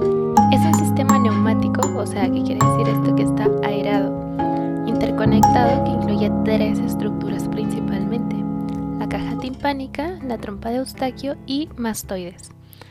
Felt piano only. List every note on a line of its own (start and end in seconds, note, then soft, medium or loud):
0.00 0.33 D#3 medium
0.00 0.39 G4 medium
0.00 0.35 A#4 soft
0.00 0.34 D#5 soft
0.37 1.07 G#2 medium
0.73 1.08 G#3 soft
1.09 2.57 G#2 medium
1.46 2.20 C4 soft
1.83 2.59 F#4 soft
2.22 2.60 C4 medium
2.61 5.41 C#3 medium
3.03 3.89 C#4 soft
3.45 5.40 G#4 soft
3.91 4.89 C#4 soft
4.39 5.41 E4 soft
4.39 5.41 G#5 medium
4.90 5.43 C#4 soft
5.25 9.19 C#2 medium
5.33 9.26 G#2 soft
5.41 9.34 G#3 soft
5.48 9.41 C#4 soft
5.55 9.49 E4 soft
5.63 9.56 C#5 medium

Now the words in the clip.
Es un sistema neumático, o sea, ¿qué quiere decir esto? Que está aerado, interconectado que incluye tres estructuras principalmente. La caja timpánica, la trompa de Eustaquio y mastoides.